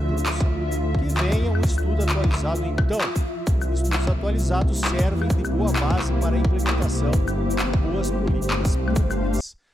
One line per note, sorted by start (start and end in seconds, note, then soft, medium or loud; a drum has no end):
0.00 0.48 D2 medium
0.00 3.47 F4 medium
0.00 7.13 E5 medium
0.18 shaker medium
0.26 clap loud
0.26 shaker medium
0.40 kick loud
0.49 0.94 D2 medium
0.72 shaker medium
0.94 1.39 D2 medium
0.94 kick medium
1.09 shaker medium
1.17 clap loud
1.32 kick loud
1.32 shaker medium
1.40 1.62 F2 medium
1.55 claves soft
1.63 2.31 D2 medium
1.63 kick loud
1.63 shaker medium
1.78 claves soft
1.78 shaker soft
2.01 shaker medium
2.09 clap loud
2.09 shaker medium
2.24 kick loud
2.32 2.55 D2 medium
2.32 clap medium
2.55 2.80 D2 loud
2.55 shaker medium
2.78 2.92 C2 loud
2.78 kick loud
2.78 claves medium
2.93 shaker medium
3.01 clap loud
3.16 kick medium
3.16 shaker medium
3.47 4.15 C2 medium
3.47 7.14 A#3 medium
3.47 kick loud
3.47 shaker medium
3.62 7.13 E4 medium
3.62 claves soft
3.62 shaker soft
3.78 9.41 G4 medium
3.85 shaker medium
3.93 clap loud
3.93 shaker medium
4.00 9.41 C5 medium
4.07 kick loud
4.16 4.60 C2 medium
4.39 shaker medium
4.61 5.06 C2 medium
4.61 kick medium
4.76 shaker medium
4.84 clap loud
4.99 kick loud
4.99 shaker medium
5.07 5.29 E2 medium
5.22 claves soft
5.30 5.98 C2 loud
5.30 kick loud
5.30 shaker medium
5.45 claves soft
5.45 shaker soft
5.68 shaker medium
5.76 clap loud
5.76 shaker medium
5.90 kick loud
5.99 6.44 C2 medium
5.99 clap medium
6.22 shaker medium
6.44 7.12 C2 loud
6.44 kick loud
6.59 shaker soft
6.67 clap loud
6.82 kick medium
6.82 shaker soft
7.13 7.81 G1 loud
7.13 9.41 A3 medium
7.13 kick loud
7.13 shaker medium
7.28 claves soft
7.28 shaker soft
7.33 9.41 D4 medium
7.50 shaker medium
7.57 9.41 F5 medium
7.57 clap loud
7.57 shaker medium
7.73 kick loud
7.82 8.27 G1 medium
8.05 shaker medium
8.27 8.72 G1 medium
8.27 kick medium
8.42 shaker medium
8.50 clap loud
8.65 kick loud
8.65 shaker medium
8.73 8.95 C2 medium
8.88 claves soft
8.96 9.41 G1 medium
8.96 kick loud
8.96 shaker medium
9.11 claves soft
9.11 shaker soft
9.34 shaker medium